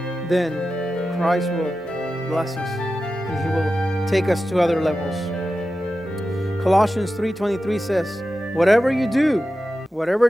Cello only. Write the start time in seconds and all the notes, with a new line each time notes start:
Already playing: C3
0.49 F3
1.87 C3
2.57 A2
3.27 G2
4.66 F2
6.06 G2
7.47 G2
8.86 C3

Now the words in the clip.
then Christ will bless us and he will take us to other levels. Colossians 3:23 says, "Whatever you do, whatever